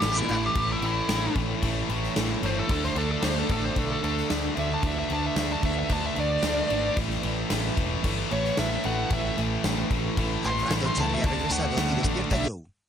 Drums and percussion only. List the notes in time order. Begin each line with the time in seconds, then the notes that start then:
0.02 snare, crash
0.29 crash
0.55 kick, crash
0.82 crash
1.09 snare, crash
1.35 kick, crash
1.63 kick, crash
1.90 crash
2.03 snare
2.16 snare, crash
2.43 crash
2.69 kick, crash
2.83 snare
2.96 crash
3.23 snare, crash
3.49 kick, crash
3.76 kick, crash
4.04 crash
4.17 snare
4.30 snare, crash
4.57 crash
4.83 kick, crash
5.10 crash
5.36 snare, crash
5.63 kick, crash
5.89 kick, crash
6.16 crash
6.43 snare, crash
6.70 crash
6.97 kick, crash
7.10 snare
7.23 crash
7.50 snare, crash
7.77 kick, crash
8.04 kick, crash
8.31 crash
8.44 snare
8.57 snare, crash
8.84 crash
9.10 kick, crash
9.38 crash
9.64 snare, crash
9.91 kick, crash
10.17 kick, crash
10.44 crash
10.58 snare
10.71 snare, crash
10.97 crash
11.24 kick, crash
11.38 snare
11.51 crash
11.77 snare, crash
12.04 kick, crash
12.31 kick, crash